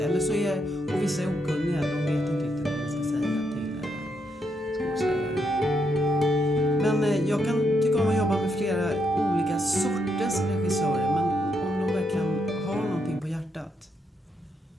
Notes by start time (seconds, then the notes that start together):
Already playing: D3 A4 D5
0.08 F#4
0.30 D4
0.88 D3 D4 F#4 B4
1.48 B4
1.82 D5
2.07 E5
2.65 D4 D5
3.22 A3 D5
3.83 C5
4.42 A4
4.80 C4
5.00 C4 F#4
5.37 G4
5.62 D3 A4
5.96 G4
6.21 A4
6.56 C4 D4
6.80 B4
7.38 A3 A4
7.97 G2 G4
8.32 A4
8.91 G4
9.17 D4
9.53 D4
9.73 G3 F#4
10.07 G4
10.33 G2 A4
10.70 G4
10.94 G4
11.30 D4
11.53 A4
11.88 B4
12.13 G3
12.48 D5
12.72 B2 D4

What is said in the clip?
Eller så är, och vissa är okunniga, de vet inte riktigt vad man ska säga till eh, skådespelare. Men eh, jag kan tycka om att jobba med flera olika sorters regissörer, men om de verkligen har någonting på hjärtat.